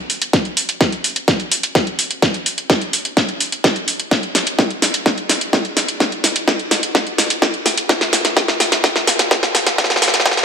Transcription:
0.10 open hi-hat
0.22 closed hi-hat
0.33 kick, snare, closed hi-hat
0.45 closed hi-hat
0.57 open hi-hat
0.69 closed hi-hat
0.81 kick, snare, closed hi-hat
0.92 closed hi-hat
1.04 open hi-hat
1.16 closed hi-hat
1.28 kick, snare, closed hi-hat
1.40 closed hi-hat
1.52 open hi-hat
1.63 closed hi-hat
1.75 kick, snare, closed hi-hat
1.87 closed hi-hat
1.99 open hi-hat
2.11 closed hi-hat
2.22 kick, snare, closed hi-hat
2.34 closed hi-hat
2.46 open hi-hat
2.58 closed hi-hat
2.70 kick, snare, closed hi-hat
2.81 closed hi-hat
2.93 open hi-hat
3.05 closed hi-hat
3.17 kick, snare, closed hi-hat
3.29 closed hi-hat
3.41 open hi-hat
3.52 closed hi-hat
3.64 kick, snare, closed hi-hat
3.76 closed hi-hat
3.88 open hi-hat
4.00 closed hi-hat
4.11 kick, snare, closed hi-hat
4.23 closed hi-hat
4.35 snare, open hi-hat
4.47 closed hi-hat
4.59 kick, snare, closed hi-hat
4.70 closed hi-hat
4.82 snare, open hi-hat
4.94 closed hi-hat
5.06 kick, snare, closed hi-hat
5.18 closed hi-hat
5.29 snare, open hi-hat
5.41 closed hi-hat
5.53 kick, snare, closed hi-hat
5.65 closed hi-hat
5.77 snare, open hi-hat
5.88 closed hi-hat
6.00 kick, snare, closed hi-hat
6.12 closed hi-hat
6.24 snare, open hi-hat
6.36 closed hi-hat
6.48 kick, snare, closed hi-hat
6.59 closed hi-hat
6.71 snare, open hi-hat
6.83 closed hi-hat
6.95 kick, snare, closed hi-hat
7.07 closed hi-hat
7.18 snare, open hi-hat
7.30 closed hi-hat
7.42 kick, snare, closed hi-hat
7.54 closed hi-hat
7.66 snare, open hi-hat
7.77 closed hi-hat
7.89 kick, snare, closed hi-hat
8.01 snare, closed hi-hat
8.13 snare, open hi-hat
8.25 snare, closed hi-hat
8.37 kick, snare, closed hi-hat
8.48 snare, closed hi-hat
8.60 snare, open hi-hat
8.72 snare, closed hi-hat
8.84 kick, snare, closed hi-hat
8.96 snare, closed hi-hat
9.07 snare, open hi-hat
9.19 snare, closed hi-hat
9.31 kick, snare, closed hi-hat
9.43 snare, closed hi-hat
9.55 snare, open hi-hat
9.67 snare, closed hi-hat
9.78 kick, snare, closed hi-hat
9.84 snare
9.90 snare, closed hi-hat
9.96 snare
10.02 snare, open hi-hat
10.08 snare
10.14 snare, closed hi-hat
10.20 snare
10.26 kick, snare, closed hi-hat
10.31 snare
10.37 snare, closed hi-hat

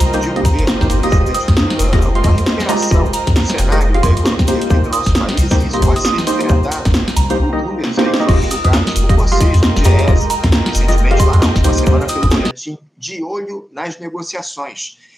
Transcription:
Already playing: F4 A#4 C5 D#5 G5
0.00 C2 A#5, open hi-hat, cabasa
0.13 A#3 D#4 G4 C5 A#5, closed hi-hat, cabasa
0.22 cabasa
0.36 A#3 D#4 G4 D#5, closed hi-hat
0.45 A#5, kick, open hi-hat, cabasa
0.58 G1, closed hi-hat, cabasa
0.67 snare, cabasa
0.81 C2 A#3 D#4 G4 C5, kick, snare, cabasa
0.89 G1 A#3 D#4 G4 C5, open hi-hat, cabasa
1.03 A#3 D#4 G4 D#5 D#6, closed hi-hat, cabasa
1.12 F1 G#3 F4 G4 D#5, kick, cabasa
1.26 cabasa
1.34 D#6, open hi-hat, cabasa
1.48 F2 D#6, kick, snare, closed hi-hat, cabasa
1.57 snare, cabasa
1.70 snare, closed hi-hat
1.79 F1, open hi-hat, cabasa
1.93 G#3 F4 G4 D#5, kick, snare, closed hi-hat, cabasa
2.02 cabasa
2.15 G#3 F4 G4 F5 C6, closed hi-hat
2.24 F2 G#3 F4 G4 D#5, kick, open hi-hat, cabasa
2.38 closed hi-hat, cabasa
2.46 snare, cabasa
2.60 snare, cabasa
2.69 G#3 F4 G4 D#5 A#5, open hi-hat, cabasa
2.82 closed hi-hat, cabasa
2.91 F1 G#3 F4 G4 D#5, kick, cabasa
3.06 cabasa
3.13 A#5, open hi-hat, cabasa
3.27 F2, kick, snare, closed hi-hat, cabasa
3.36 snare, cabasa
3.50 snare, closed hi-hat
3.58 F1, open hi-hat, cabasa
3.72 G#3 F4 G4 D#5, closed hi-hat, cabasa
3.81 cabasa
3.94 G#3 F4 G4 F5, closed hi-hat
4.03 F2 G#3 F4 G4 D#5 C6, kick, open hi-hat, cabasa
4.17 C6, closed hi-hat, cabasa
4.26 snare, cabasa
4.39 kick, snare, cabasa
4.48 A#3 D#4 G4 C5, open hi-hat, cabasa
4.62 closed hi-hat, cabasa
4.70 C2 A#3 D#4 G4 C5, kick, cabasa
4.84 cabasa
4.93 D#6, open hi-hat, cabasa
5.06 G1 D#6, kick, snare, closed hi-hat, cabasa
5.15 snare, cabasa
5.29 snare, closed hi-hat
5.37 C2, open hi-hat, cabasa
5.51 A#3 D#4 G4 C5, kick, snare, closed hi-hat, cabasa
5.60 cabasa
5.73 A#3 D#4 G4 D#5 C6, closed hi-hat
5.82 G1 A#3 D#4 G4 C5, kick, open hi-hat, cabasa
5.96 D#6, closed hi-hat, cabasa
6.05 D#6, snare, cabasa
6.18 snare, cabasa
6.27 A#3 D#4 G4 C5 C6, open hi-hat, cabasa
6.40 C6, closed hi-hat, cabasa
6.49 C2 A#3 D#4 G4 C5, kick, cabasa
6.63 cabasa
6.72 open hi-hat, cabasa
6.85 G1, kick, snare, closed hi-hat, cabasa
6.94 snare, cabasa
7.08 snare, closed hi-hat, cabasa
7.16 C2 A#5, open hi-hat, cabasa
7.30 A#3 D#4 G4 C5 A#5, closed hi-hat, cabasa
7.53 A#3 D#4 G4 D#5
7.84 snare
7.97 A#3 D#4 G4 C5, snare
8.06 A#3 D#4 G4 C5
8.14 snare
8.20 A#3 D#4 G4 D#5
8.28 F1 G#3 F4 G4 D#5, kick, crash, cabasa
8.37 A#4
8.42 cabasa
8.51 D#6, open hi-hat, cabasa
8.65 F2 D#6, kick, closed hi-hat, cabasa
8.73 snare, cabasa
8.87 snare, closed hi-hat
8.96 F1, open hi-hat, cabasa
9.00 G5
9.09 G#3 F4 G4 D#5, kick, closed hi-hat, cabasa
9.19 cabasa
9.29 G#3 F4 G4 D#5 F5 C6, closed hi-hat
9.40 G#3 F4 G4 D#5, kick, open hi-hat, cabasa
9.54 F2, closed hi-hat, cabasa
9.63 snare, cabasa
9.76 F1, snare, cabasa
9.84 F2 G#3 F4 G4 D#5 A#5, open hi-hat, cabasa
9.99 closed hi-hat, cabasa
10.08 F1 G#3 F4 G4 D#5, kick, cabasa
10.21 cabasa
10.30 A#5, open hi-hat, cabasa
10.44 F2, kick, snare, closed hi-hat, cabasa
10.52 snare, cabasa
10.66 snare, closed hi-hat
10.75 F1, open hi-hat, cabasa
10.88 G#3 F4 G4 D#5, closed hi-hat, cabasa
10.98 cabasa
11.11 G#3 F4 G4 F5, closed hi-hat
11.20 G#3 F4 G4 D#5 C6, kick, open hi-hat, cabasa
11.33 F2 C6, closed hi-hat, cabasa
11.42 snare, cabasa
11.56 F1, kick, snare, cabasa
11.64 C2 A#3 D#4 G4 C5, open hi-hat, cabasa
11.78 closed hi-hat, cabasa
11.86 C2 A#3 D#4 G4 C5, kick, cabasa
12.01 cabasa
12.08 D#6, open hi-hat, cabasa
12.23 G1 D#6, kick, closed hi-hat, cabasa
12.31 snare, cabasa
12.45 snare, closed hi-hat

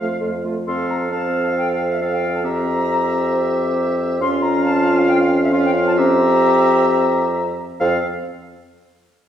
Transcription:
Already playing: F2 F5
0.20 F2 A3 F4
0.44 A3 F4
0.67 F2 C4 A4 F5 C6
0.90 A#5
1.12 C4 A4 F5 A5
1.47 F5
1.57 G5
1.69 F5
1.91 E5
2.01 C4 A4 F5
2.14 G5
2.35 A5
2.44 C4 G4 E5 A#5
4.21 F2 C#4 F4 F5 C6
4.42 A#5
4.65 A5
4.98 F5
5.09 G5
5.20 F5
5.43 E5
5.53 C#4 F4 F5
5.65 G5
5.87 A5
5.97 C4 G4 E5 A#5
7.80 F2 C4 A4 F5

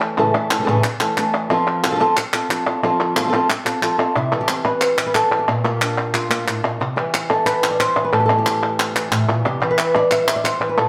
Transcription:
Already playing: E3 A3 C#4 A4
0.18 A2 C#3 E3 A3 C#4 A4, clap
0.35 E3 A3 C#4 A4, clap
0.51 E3 A3 C#4 A4, clap
0.59 C#3 E3 A3 C#4 A4
0.64 C#3 E3 A3 C#4 A4
0.68 A2 C#3 E3 A3 C#4 A4
0.84 muted nylon-string guitar stroke, clap
1.00 E3 A3 C#4 A4, clap
1.17 E3 A3 C#4 A4, clap
1.50 F3 C4 F4 A4, clap
1.67 clap
1.83 F3 C4 F4 A4, clap
1.87 F3 C4 F4 A4
1.91 F3 F4 A4
1.96 F3 C4 F4 A4
2.00 C4 F4 A4
2.17 muted nylon-string guitar stroke, clap
2.33 C4 F4 A4, clap
2.49 F3 C4 F4 A4, clap
2.66 C4 F4 A4
2.83 F3 C4 F4 A4, clap
3.00 clap
3.16 F3 C4 F4 A4, clap
3.20 F3 F4 A4
3.24 F3 C4 F4 A4
3.29 C4 F4 A4
3.33 F3 C4 F4 A4, clap
3.49 muted nylon-string guitar stroke, clap
3.65 C4 F4 A4, clap
3.82 F3 C4 F4 A4, clap
3.98 C4 F4 A4, clap
4.16 C3 E4, clap
4.32 E3 A4, clap
4.41 G4
4.48 C4, clap
4.65 B4, clap
4.81 C5, clap
4.98 E3, clap
5.07 B4
5.15 A4, clap
5.31 E3, clap
5.39 G4
5.48 A#2 F4, clap
5.64 A#3 G4, clap
5.81 D4, clap
6.14 F4, clap
6.30 A#3, clap
6.47 A2, clap
6.63 A#2, clap
6.80 C3, clap
6.96 E3 G4, clap
7.14 E4, clap
7.30 A4
7.46 B4, clap
7.64 E3, clap
7.71 D5
7.80 C5, clap
7.97 E3
8.04 B4
8.13 A2 A4, clap
8.20 G4
8.26 E3 A4, clap
8.38 G4
8.46 G4, clap
8.63 clap
8.80 clap
8.95 E3, clap
9.11 A2, clap
9.29 A#2
9.45 C3 G4, clap
9.60 E3, clap
9.71 B4
9.78 E4, clap
9.96 D5
10.11 E5, clap
10.27 E3, clap
10.36 D5
10.44 C5, clap
10.60 E3, clap
10.69 B4
10.77 A#2 A4, clap

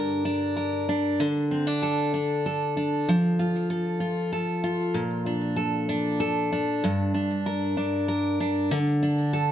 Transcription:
Already playing: G2 D3 D4 A#4
0.25 D4
0.56 A#4
0.89 D4
1.20 D3
1.51 C4
1.67 D4
1.83 A4
2.14 D4
2.46 A4
2.77 D4
3.09 F3
3.39 F4
3.70 A4
4.00 F4
4.33 A4
4.64 F4
4.94 A#2
5.26 D4
5.56 A4
5.89 D4
6.20 A4
6.52 D4
6.84 G2
7.14 D4
7.46 A#4
7.77 D4
8.08 A#4
8.40 D4
8.71 D3
9.03 D4
9.33 A4

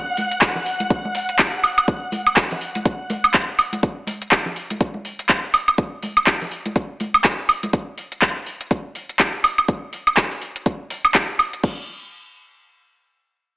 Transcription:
Already playing: F#5 F#6
0.17 open hi-hat, high conga
0.31 closed hi-hat
0.41 kick, clap, closed hi-hat
0.55 low conga
0.66 open hi-hat
0.80 closed hi-hat, high conga
0.90 kick, closed hi-hat
1.05 high conga
1.15 open hi-hat
1.29 closed hi-hat
1.39 kick, clap, closed hi-hat
1.64 open hi-hat, high woodblock
1.78 closed hi-hat, high woodblock
1.88 kick, closed hi-hat
2.12 open hi-hat, high conga
2.27 closed hi-hat, high woodblock
2.36 kick, clap, closed hi-hat
2.51 open hi-hat, low conga
2.61 open hi-hat
2.75 closed hi-hat, high conga
2.85 kick, closed hi-hat
3.10 open hi-hat, high conga
3.24 closed hi-hat, high woodblock
3.34 kick, clap, closed hi-hat
3.59 open hi-hat, high woodblock
3.72 closed hi-hat, high conga
3.83 kick, closed hi-hat
4.07 open hi-hat, high conga
4.22 closed hi-hat
4.31 kick, clap, closed hi-hat
4.46 low conga
4.56 open hi-hat
4.70 closed hi-hat, high conga
4.81 kick, closed hi-hat
4.94 high conga
5.05 open hi-hat
5.19 closed hi-hat
5.29 kick, clap, closed hi-hat
5.54 open hi-hat, high woodblock
5.68 closed hi-hat, high woodblock
5.78 kick, closed hi-hat
6.03 open hi-hat, high conga
6.17 closed hi-hat, high woodblock
6.27 kick, clap, closed hi-hat
6.41 open hi-hat, low conga
6.51 open hi-hat
6.66 closed hi-hat, high conga
6.76 kick, closed hi-hat
7.00 open hi-hat, high conga
7.14 closed hi-hat, high woodblock
7.24 kick, clap, closed hi-hat
7.49 open hi-hat, high woodblock
7.63 closed hi-hat, high conga
7.73 kick, closed hi-hat
7.98 open hi-hat
8.12 closed hi-hat
8.22 kick, clap, closed hi-hat
8.46 open hi-hat
8.61 closed hi-hat
8.71 kick, closed hi-hat
8.95 open hi-hat
9.09 closed hi-hat
9.19 kick, clap, closed hi-hat
9.44 open hi-hat, high woodblock
9.58 closed hi-hat, high woodblock
9.68 kick, closed hi-hat
9.93 open hi-hat
10.07 closed hi-hat, high woodblock
10.17 kick, clap, closed hi-hat
10.31 open hi-hat
10.42 open hi-hat
10.56 closed hi-hat
10.66 kick, closed hi-hat
10.90 open hi-hat
11.05 closed hi-hat, high woodblock
11.14 kick, clap, closed hi-hat
11.39 open hi-hat, high woodblock
11.53 closed hi-hat
11.64 kick, crash

